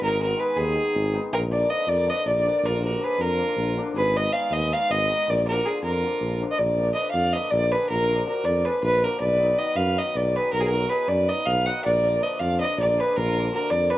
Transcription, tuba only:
0.01 0.33 G#1 medium
0.56 0.79 D#2 medium
0.94 1.17 G#1 medium
1.32 1.65 A#1 medium
1.87 2.10 F2 medium
2.25 2.48 A#1 medium
2.63 2.96 A#1 medium
3.18 3.42 F2 medium
3.56 3.80 A#1 medium
3.95 4.28 G#1 loud
4.50 4.73 D#2 medium
4.89 5.12 G#1 medium
5.28 5.61 A#1 medium
5.82 6.05 F2 medium
6.20 6.43 A#1 medium
6.59 6.91 A#1 medium
7.13 7.36 F2 medium
7.52 7.75 A#1 loud
7.90 8.23 A#1 loud
8.44 8.67 F2 medium
8.83 9.06 A#1 medium
9.21 9.54 B1 medium
9.76 9.99 F#2 loud
10.15 10.38 B1 medium
10.53 10.86 B1 loud
11.08 11.31 F#2 medium
11.46 11.69 B1 medium
11.86 12.18 A#1 loud
12.40 12.63 F2 medium
12.77 13.00 A#1 medium
13.17 13.49 A#1 loud
13.71 13.94 F2 medium

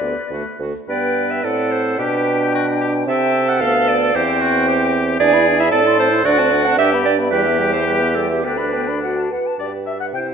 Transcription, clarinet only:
0.03 0.16 G4 soft
0.32 0.45 F#4 soft
0.62 0.74 F#4 soft
0.90 1.32 D5 medium
1.31 1.45 E5 medium
1.44 1.73 D5 medium
1.72 2.00 C5 medium
1.99 2.81 B4 medium
3.08 3.50 E5 loud
3.49 3.63 F#5 medium
3.61 3.90 F5 loud
3.88 4.17 D5 loud
4.16 4.95 C5 loud
5.20 5.57 D5 loud
5.60 5.72 E5 loud
5.72 5.98 D5 loud
5.99 6.27 C5 loud
6.26 6.64 D5 loud
6.65 6.78 F#5 loud
6.78 6.91 E5 loud
7.05 7.17 D5 loud
7.31 7.72 B4 loud
7.73 7.86 C5 medium
7.87 8.16 B4 loud
8.15 8.30 A4 medium
8.30 8.46 G4 medium
8.45 9.03 B4 medium
9.60 10.16 B4 soft
10.15 10.34 C5 soft

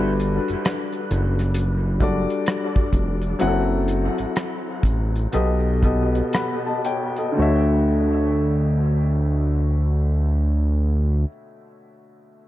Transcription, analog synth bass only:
0.00 0.39 G1 medium
0.50 0.56 F#1 soft
1.11 2.26 F#1 medium
2.94 3.35 F1 medium
3.42 4.09 F#1 loud
4.20 4.26 A1 soft
4.84 5.27 A1 medium
5.35 6.22 B1 medium
7.39 11.25 D2 medium

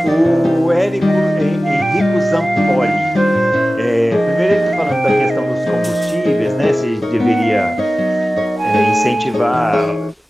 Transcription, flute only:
0.08 0.57 D5 medium
1.04 1.39 D#5 medium
1.63 1.83 F5 medium
1.82 2.02 G5 medium
2.01 2.42 D#5 medium
2.41 2.77 F5 medium
2.79 3.18 F5 loud
3.16 3.93 C5 medium
4.14 4.75 D#5 medium
4.73 4.94 F5 medium
4.92 5.32 G5 medium
5.30 6.83 D#5 medium
7.23 7.44 F#5 medium
7.43 7.81 F5 medium
7.79 8.56 D#5 medium
8.58 9.30 G#5 loud

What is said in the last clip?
O Érico Henrico Zampoli. É, primeiro ele está falando da questão dos combustíveis, né? Se deveria é, incentivar